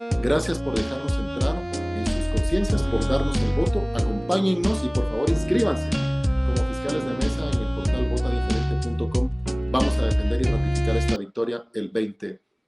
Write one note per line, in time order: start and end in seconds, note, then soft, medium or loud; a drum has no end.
0.00 0.41 A#3 loud
0.10 0.73 A#1 medium
0.10 0.92 G#3 medium
0.10 0.93 C#4 medium
0.10 0.93 F4 medium
0.10 0.92 C5 medium
0.10 kick loud
0.10 closed hi-hat medium
0.43 1.45 C#4 medium
0.43 shaker medium
0.76 1.37 D#2 medium
0.76 snare loud
0.76 closed hi-hat medium
1.08 kick medium
1.08 shaker soft
1.41 2.02 F2 medium
1.41 2.09 F4 loud
1.41 kick medium
1.41 closed hi-hat loud
1.71 2.32 G#3 medium
1.71 2.32 C4 medium
1.71 2.33 C#4 medium
1.71 2.33 D#4 medium
1.71 closed hi-hat medium
1.71 shaker medium
2.06 2.67 E1 medium
2.06 2.73 D#4 loud
2.06 snare loud
2.06 closed hi-hat medium
2.37 kick medium
2.37 closed hi-hat soft
2.37 shaker soft
2.68 3.31 F1 medium
2.68 2.77 G3 soft
2.68 3.50 B3 medium
2.68 3.38 C#4 medium
2.68 3.51 D#4 medium
2.68 3.51 F4 medium
2.68 kick loud
2.68 closed hi-hat medium
2.75 3.53 G#3 medium
3.01 shaker medium
3.34 3.65 F#1 loud
3.34 3.70 B3 medium
3.34 snare loud
3.34 closed hi-hat medium
3.66 3.97 G#1 medium
3.66 4.38 A#3 loud
3.66 kick medium
3.66 shaker soft
3.97 4.60 A#1 medium
3.97 4.25 G#3 medium
3.97 4.25 C4 medium
3.97 4.26 D4 medium
3.97 4.26 F4 medium
3.97 kick medium
3.97 closed hi-hat medium
4.29 4.90 G#3 medium
4.29 4.90 C4 medium
4.29 4.91 D4 medium
4.29 4.39 G4 medium
4.29 closed hi-hat soft
4.29 shaker soft
4.38 4.94 G#4 medium
4.63 5.12 D2 medium
4.63 5.31 D4 medium
4.63 snare loud
4.63 closed hi-hat medium
4.95 kick medium
4.95 closed hi-hat soft
4.95 shaker soft
5.15 muted upright bass stroke soft
5.27 5.89 D#2 loud
5.27 6.08 F#3 medium
5.27 6.09 A#3 medium
5.27 6.09 C#4 medium
5.27 5.93 D#4 loud
5.27 6.09 F4 medium
5.27 kick loud
5.27 closed hi-hat medium
5.59 shaker medium
5.92 6.23 C#2 medium
5.92 6.28 C#4 loud
5.92 snare loud
5.92 closed hi-hat medium
6.24 6.55 C2 loud
6.24 7.25 C4 loud
6.24 kick medium
6.24 shaker soft
6.56 7.18 A#1 medium
6.56 kick medium
6.56 closed hi-hat loud
6.87 7.49 C#3 medium
6.87 7.48 F#3 medium
6.87 7.48 A#3 medium
6.87 7.49 D#4 medium
6.87 closed hi-hat medium
6.87 shaker medium
7.21 7.82 A#1 loud
7.21 7.87 C#4 medium
7.21 snare loud
7.21 closed hi-hat medium
7.53 kick medium
7.53 closed hi-hat soft
7.53 shaker soft
7.85 8.47 B1 loud
7.85 8.66 F#3 medium
7.85 8.67 A3 medium
7.85 8.67 C#4 medium
7.85 8.21 D#4 loud
7.85 8.67 D#4 medium
7.85 kick loud
7.85 closed hi-hat loud
8.17 9.16 F#4 loud
8.17 shaker medium
8.50 8.82 C#2 loud
8.50 snare loud
8.50 closed hi-hat medium
8.82 9.13 D#2 medium
8.82 shaker soft
9.15 9.76 B1 medium
9.15 kick loud
9.15 closed hi-hat loud
9.46 10.06 F#3 medium
9.46 10.07 A3 medium
9.46 10.07 C#4 medium
9.46 10.07 F#4 loud
9.46 closed hi-hat medium
9.46 shaker medium
9.79 10.41 C2 medium
9.79 10.41 D#4 loud
9.79 snare loud
9.79 closed hi-hat medium
10.11 kick loud
10.11 closed hi-hat soft
10.11 shaker soft
10.43 11.05 C#2 loud
10.43 10.51 E3 medium
10.43 11.16 G#3 medium
10.43 11.16 C4 medium
10.43 11.16 D#4 medium
10.43 11.16 F4 loud
10.43 kick loud
10.43 closed hi-hat medium
10.49 11.16 F3 medium
10.75 shaker medium
11.08 11.16 D#2 medium
11.08 snare loud
11.08 closed hi-hat medium